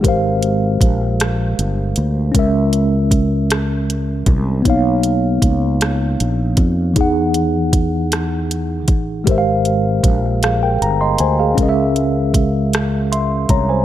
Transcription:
<<
  \new Staff \with { instrumentName = "Tine electric piano" } { \time 6/8 \key aes \major \tempo 4. = 52 << { r2. | r2. | r2. | r2. |
r4. <aes' f''>16 <bes' g''>16 bes''16 <ees'' c'''>16 <c'' aes''>16 <aes' f''>16~ | <aes' f''>16 r4. r16 <fes'' c'''>8 <des'' bes''>16 <c'' aes''>16 | } \\ { <aes g' bes' c'' f''>2. | <aes des' bes' fes''>2. | <ais b dis' cis'' eis''>2. | <e dis' gis' fis''>2. |
<aes g' bes' c'' fes'' f''>2. | <aes des' bes' ees'' fes''>2. | } >> }
  \new Staff \with { instrumentName = "Fretless electric bass" } { \clef bass \time 6/8 \key aes \major aes,,4 bes,,4 g,,8 d,8 | des,2~ des,8 c,8 | b,,4 cis,4 ais,,8 eis,8 | e,2~ e,8 a,,8 |
aes,,4 bes,,4 g,,8 d,8 | des,2~ des,8 c,8 | }
  \new DrumStaff \with { instrumentName = "Drums" } \drummode { \time 6/8 <hh bd>8 hh8 <hh bd>8 <hh ss>8 hh8 hh8 | <hh bd>8 hh8 <hh bd>8 <hh ss>8 hh8 <hh bd>8 | <hh bd>8 hh8 <hh bd>8 <hh ss>8 hh8 <hh bd>8 | <hh bd>8 hh8 <hh bd>8 <hh ss>8 hh8 <hh bd>8 |
<hh bd>8 hh8 <hh bd>8 <hh ss>8 hh8 hh8 | <hh bd>8 hh8 <hh bd>8 <hh ss>8 hh8 <hh bd>8 | }
>>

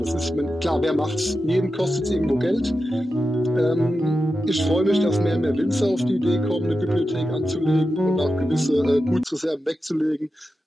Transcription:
<<
  \new Staff \with { instrumentName = "Marimba" } { \time 7/4 \key e \major \tempo 4 = 136 e'8 gis'8 gis'8 fis'8 e'8 fis'8 e'8 e'8 fis'8 gis'8 b8 cis'8 b8 b8 | dis'8 fis'8 fis'8 e'8 dis'8 e'8 dis'8 dis'8 fis'8 gis'8 b8 cis'8 b8 b8 | dis'8 gis'8 gis'8 fis'8 e'8 fis'8 e'8 e'8 fis'8 gis'8 b8 cis'8 b8 b8 | }
  \new Staff \with { instrumentName = "Bass clarinet" } { \clef bass \time 7/4 \key e \major e,8. e,8. e,16 r16 gis,8. cis,16 r16 b,8 r16 cis8 cis,8. b,16 r16 cis,8 r16 a,16 r16 | b,8. b,8. b,16 r16 dis8. gis,16 r16 fis,8 r16 gis8 gis,8. fis,16 r16 gis,8 r16 b,16 r16 | gis,8. gis,8. gis,16 r16 b,8. fis,16 r16 dis8 r16 fis8 fis,8. dis16 r16 fis,8 r16 gis,16 r16 | }
>>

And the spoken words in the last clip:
Das ist klar, wer macht's? Jeden kostet es irgendwo Geld. Ähm, ich freue mich, dass mehr und mehr Winzer auf die Idee kommen, eine Bibliothek anzulegen und auch gewisse äh, Gutsreserven wegzulegen,